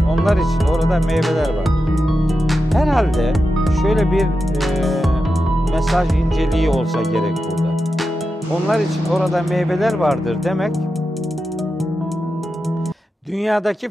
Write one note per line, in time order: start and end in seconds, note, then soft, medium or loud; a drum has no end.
0.00 0.20 E1 loud
0.00 0.59 E3 medium
0.00 1.24 E3 loud
0.00 0.17 G#3 medium
0.00 0.39 B3 medium
0.00 1.22 E4 loud
0.00 0.59 G#4 loud
0.00 1.63 G#4 medium
0.00 1.63 B4 medium
0.00 1.03 E5 medium
0.00 1.63 E5 medium
0.00 1.63 B5 medium
0.18 0.28 G#2 loud
0.18 1.01 G#3 medium
0.18 1.45 E4 medium
0.18 0.38 C#6 medium
0.18 cross-stick medium
0.28 0.59 E1 loud
0.28 kick loud
0.28 closed hi-hat medium
0.39 2.14 B3 medium
0.39 0.79 B5 medium
0.60 1.15 E1 loud
0.60 0.80 E3 loud
0.60 1.22 G#4 medium
0.60 kick loud
0.60 closed hi-hat medium
0.67 closed hi-hat medium
0.74 closed hi-hat soft
0.82 1.71 E3 medium
0.82 closed hi-hat medium
1.02 1.44 G#3 medium
1.02 closed hi-hat medium
1.10 1.41 B2 loud
1.10 closed hi-hat medium
1.17 closed hi-hat soft
1.23 1.72 E4 loud
1.23 1.66 G#4 medium
1.23 clap loud
1.40 1.65 E1 loud
1.45 1.71 G#3 medium
1.45 1.66 E5 medium
1.45 closed hi-hat medium
1.66 1.86 D#1 loud
1.66 2.28 D#3 loud
1.66 2.93 D#3 medium
1.66 5.01 F#4 medium
1.66 5.01 A#4 medium
1.66 5.01 D#5 medium
1.66 5.01 A#5 medium
1.66 2.06 D#6 loud
1.66 kick loud
1.66 closed hi-hat medium
1.87 2.07 A#1 loud
1.87 2.34 F#3 medium
1.87 3.14 D#4 medium
1.98 closed hi-hat medium
2.08 2.69 D#1 loud
2.08 3.77 A#3 medium
2.08 2.48 C#6 medium
2.29 2.49 D#3 loud
2.29 2.91 F#4 medium
2.29 closed hi-hat medium
2.40 closed hi-hat soft
2.50 3.34 D#3 medium
2.50 clap loud
2.50 closed hi-hat medium
2.71 2.92 D#1 loud
2.71 3.13 F#3 medium
2.71 kick loud
2.71 closed hi-hat medium
2.92 3.13 A#1 loud
2.92 4.61 D#4 medium
2.92 3.97 F#4 medium
3.14 3.34 D#1 loud
3.14 3.40 F#3 medium
3.14 4.40 D#5 medium
3.14 closed hi-hat medium
3.35 3.65 D#1 loud
3.35 4.62 D#3 loud
3.35 3.97 D#3 medium
3.35 kick loud
3.35 closed hi-hat medium
3.56 4.03 F#3 medium
3.56 4.83 D#4 medium
3.56 3.76 D#6 medium
3.67 4.89 F#1 loud
3.67 kick loud
3.67 closed hi-hat medium
3.77 5.52 A#3 medium
3.77 4.17 A#5 medium
3.98 4.18 D#3 medium
3.98 4.61 F#4 medium
3.98 closed hi-hat medium
4.19 5.09 D#3 medium
4.19 closed hi-hat medium
4.41 4.82 F#3 medium
4.41 closed hi-hat medium
4.48 closed hi-hat medium
4.55 closed hi-hat medium
4.62 5.10 D#4 loud
4.62 5.04 F#4 medium
4.62 clap loud
4.62 closed hi-hat medium
4.69 closed hi-hat medium
4.76 closed hi-hat soft
4.83 5.09 F#3 medium
4.83 5.04 D#5 medium
4.83 open hi-hat medium
5.04 5.24 E1 loud
5.04 6.31 E3 medium
5.04 5.66 E3 medium
5.04 8.39 G#4 medium
5.04 8.39 B4 medium
5.04 8.39 E5 medium
5.04 8.39 B5 medium
5.04 5.43 C#6 loud
5.04 kick loud
5.04 closed hi-hat medium
5.25 5.45 E2 loud
5.25 6.08 G#3 medium
5.25 6.52 E4 medium
5.36 closed hi-hat medium
5.46 6.07 E1 loud
5.46 7.15 B3 medium
5.46 5.86 B5 medium
5.67 5.87 E3 medium
5.67 6.30 G#4 medium
5.67 closed hi-hat medium
5.78 closed hi-hat soft
5.89 6.72 E3 medium
5.89 clap loud
5.89 closed hi-hat medium
6.09 6.30 E1 loud
6.09 6.50 G#3 medium
6.09 kick loud
6.09 closed hi-hat medium
6.31 6.51 E1 loud
6.31 7.98 E4 loud
6.31 7.35 G#4 medium
6.51 6.73 G#1 loud
6.51 6.93 G#3 medium
6.51 7.79 E5 medium
6.51 closed hi-hat medium
6.73 8.00 E3 loud
6.73 7.35 E3 medium
6.73 closed hi-hat medium
6.94 7.77 G#3 medium
6.94 8.21 E4 medium
6.94 7.14 C#6 medium
6.94 cross-stick medium
7.05 closed hi-hat medium
7.15 8.90 B3 medium
7.15 7.55 B5 medium
7.36 7.56 E3 medium
7.36 7.98 G#4 medium
7.36 closed hi-hat medium
7.43 closed hi-hat medium
7.50 closed hi-hat soft
7.58 8.47 E3 medium
7.58 closed hi-hat medium
7.79 8.20 G#3 medium
7.79 closed hi-hat medium
7.86 closed hi-hat medium
7.93 closed hi-hat soft
7.99 8.48 E4 loud
7.99 8.42 G#4 medium
7.99 clap loud
8.21 8.47 G#3 medium
8.21 8.42 E5 medium
8.21 closed hi-hat medium
8.42 11.77 D#2 medium
8.42 9.04 D#3 medium
8.42 11.77 D#3 medium
8.42 9.69 D#3 medium
8.42 11.77 F#4 medium
8.42 11.77 A#4 medium
8.42 closed hi-hat medium
8.42 downlifter medium
8.63 9.10 F#3 medium
8.63 9.90 D#4 medium
8.74 closed hi-hat medium
8.84 10.53 A#3 medium
9.05 9.25 D#3 medium
9.05 9.67 F#4 medium
9.05 closed hi-hat medium
9.16 closed hi-hat soft
9.27 10.10 D#3 medium
9.27 closed hi-hat medium
9.48 9.89 F#3 medium
9.48 closed hi-hat medium
9.69 11.37 D#4 medium
9.69 10.73 F#4 medium
9.90 10.16 F#3 medium
9.90 11.17 D#5 medium
9.90 closed hi-hat medium
10.11 11.38 D#3 medium
10.11 10.73 D#3 medium
10.11 closed hi-hat medium
10.32 10.79 F#3 medium
10.32 11.59 D#4 medium
10.43 closed hi-hat medium
10.53 12.28 A#3 medium
10.74 10.94 D#3 medium
10.74 11.37 F#4 medium
10.74 closed hi-hat medium
10.95 11.85 D#3 medium
10.95 closed hi-hat medium
11.17 11.58 F#3 medium
11.17 closed hi-hat medium
11.24 closed hi-hat medium
11.31 closed hi-hat medium
11.38 11.86 D#4 medium
11.38 11.80 F#4 medium
11.38 closed hi-hat medium
11.45 closed hi-hat medium
11.52 closed hi-hat soft
11.59 11.85 F#3 medium
11.59 11.80 D#5 medium
11.59 closed hi-hat medium
11.80 12.92 E2 medium
11.80 12.92 E3 medium
11.80 12.42 E3 medium
11.80 12.92 E3 medium
11.80 12.92 G#4 medium
11.80 12.92 B4 medium
11.80 closed hi-hat medium
12.01 12.84 G#3 medium
12.01 12.92 E4 medium
12.12 closed hi-hat medium
12.22 12.92 B3 medium
12.43 12.63 E3 medium
12.43 12.92 G#4 medium
12.43 closed hi-hat medium
12.54 closed hi-hat soft
12.65 12.92 E3 medium
12.65 closed hi-hat medium
12.85 12.92 G#3 medium
12.85 closed hi-hat medium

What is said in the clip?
Onlar için orada meyveler vardır. Herhalde şöyle bir e, mesaj inceliği olsa gerek burada. Onlar için orada meyveler vardır demek dünyadaki